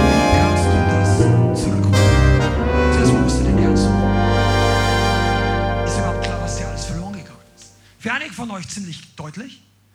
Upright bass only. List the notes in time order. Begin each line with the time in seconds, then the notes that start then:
Already playing: D2
0.31 F2
0.74 G2
1.18 A#2
1.48 muted upright bass stroke
1.62 G2
2.07 C2
2.38 muted upright bass stroke
2.53 D2
3.00 B1
3.50 G1